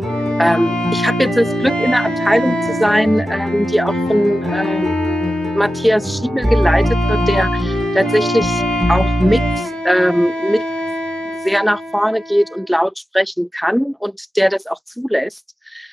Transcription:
<<
  \new Staff \with { instrumentName = "Cello" } { \time 4/4 \key bes \lydian \tempo 4 = 75 d'8 f'4 g'8 f'8 e'4 d'8 | c'8. c'8. ees'2 r8 | d'8 f'4 g'8 f'4. f'8 | e'2.~ e'8 r8 | }
  \new Staff \with { instrumentName = "Nylon-string guitar" } { \time 4/4 \key bes \lydian << { <bes a'>16 a'8 d'8 d'16 d'16 d'16 d'16 d'8 d'8 d'8. | a'16 f'8 a'8 ees'16 a'16 f'16 a'16 f'8 a'8 ees'8. | a'16 f'8 d'8 d'16 f'16 f'16 d'16 d'8 d'8 d'16 d'16 d'16 | r1 | } \\ { bes,8 f8 f8 f8 bes,8 f8 f8 a,16 g,16 | f,8 f8 c8 f8 f,8 f8 c8 g,16 a,16 | bes,8 f8 f8 f8 bes,8 f8 f8 f8 | r1 | } >> }
  \new Staff \with { instrumentName = "Upright bass" } { \clef bass \time 4/4 \key bes \lydian r1 | r1 | bes,,2 r8 bes,,8 bes,,4 | r1 | }
>>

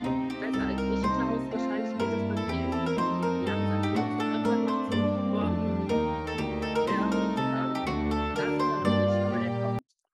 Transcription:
<<
  \new Staff \with { instrumentName = "Violin section" } { \time 4/4 \key c \dorian \tempo 4 = 123 g''2 a''2~ | a''4 bes''4 a''4 g''4 | fis''4 d''2 a''4 | \key g \minor g''4 g''4 a''2 |
a''2 g''4 g''4 | }
  \new Staff \with { instrumentName = "Mandolin" } { \time 4/4 \key c \dorian ees'8 g'8 a'8 bes'8 c''4.~ c''16 r16 | bes'8. a'16 g'8 a'16 bes'16 c''8 bes'8 a'8. g'16 | fis'8 a'8 bes'8 c''8 d''4.~ d''16 r16 | \key g \minor bes'8. a'16 g'8 a'16 bes'16 c''8 bes'8 a'8. g'16 |
fis'8 a'8 bes'8 c''8 d''4.~ d''16 r16 | }
  \new Staff \with { instrumentName = "Violin section" } { \time 4/4 \key c \dorian ees'2 ees'4 f'4 | e'4 e'4 ees'2 | d'2 d'8 c'8 d'4 | \key g \minor ees'4 ees'2. |
d'2 d'8 f'8 g'4 | }
  \new Staff \with { instrumentName = "Viola section" } { \time 4/4 \key c \dorian c'2 c'8 bes8 a8 a8 | bes4 c'4 c'4 ees'4 | d'4 c'4 bes4 a8 g8 | \key g \minor bes4 bes4 a2 |
a4 fis4 bes4 g4 | }
  \new Staff \with { instrumentName = "Harpsichord" } { \time 4/4 \key c \dorian <c' ees'>2 <a c' ees'>2 | <c' e'>2 <a c' f'>2 | <a c' d'>2 <bes d'>2 | \key g \minor <bes ees'>2 <a ees'>2 |
<a c' d'>2 <bes d'>2 | }
  \new Staff \with { instrumentName = "Harpsichord" } { \clef bass \time 4/4 \key c \dorian c4 c,4 c4 c'4 | g,4 e,4 f,4 g,4 | a,4 a4 g,4 f,4 | \key g \minor ees,4 d,4 c,4 c4 |
d,4 d4 g,4 bes,4 | }
  \new Staff \with { instrumentName = "Cello section" } { \clef bass \time 4/4 \key c \dorian c4 c,4 c4 c'4 | g,4 e,4 f,4 g,4 | a,4 a4 g,4 f,4 | \key g \minor ees,4 d,4 c,4 c4 |
d,4 d4 g,4 bes,4 | }
>>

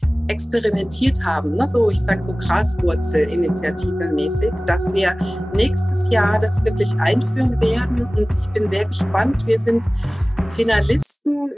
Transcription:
<<
  \new Staff \with { instrumentName = "Ambient pad" } { \time 4/4 \key ees \minor \tempo 4 = 87 ges'1~ | ges'1~ | ges'1~ | ges'1 | }
  \new Staff \with { instrumentName = "Synth texture" } { \time 4/4 \key ees \minor <ges ges'>1~ | <ges ges'>1~ | <ges ges'>1~ | <ges ges'>1 | }
  \new Staff \with { instrumentName = "Upright bass" } { \clef bass \time 4/4 \key ees \minor ees,4. ges,4~ ges,16 bes,,8. ees,16 r16 | ees,4. ges,8 ees,2 | ges,4. a,4~ a,16 des,8. ges,16 r16 | ges,4. a,8 ges,4 fes,8 des,16 des,16 | }
  \new DrumStaff \with { instrumentName = "Drums" } \drummode { \time 4/4 <bd cymr>8 cymr8 <cymr sn>8 <bd cymr>16 cymr16 cymr16 sn16 cymr16 bd16 <cymr sn>16 sn16 cymr16 bd16 | <bd cymr>8 <cymr sn>8 <cymr sn>16 sn16 cymr16 cymr16 cymr16 bd16 <cymr sn>16 bd16 <cymr sn>8 <cymr sn>16 sn16 | <bd cymr>8 cymr8 <cymr sn>8 <bd cymr>16 cymr16 cymr16 sn16 cymr16 bd16 <cymr sn>16 sn16 cymr16 bd16 | <bd cymr>8 <cymr sn>8 <cymr sn>16 sn16 cymr16 cymr16 cymr16 bd16 <cymr sn>16 bd16 <cymr sn>8 cymr16 bd16 | }
>>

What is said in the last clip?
experimentiert haben, ne, so ich sage so Graswurzel-Initiative mäßig, dass wir nächstes Jahr das wirklich einführen werden. Und ich bin sehr gespannt. Wir sind Finalisten.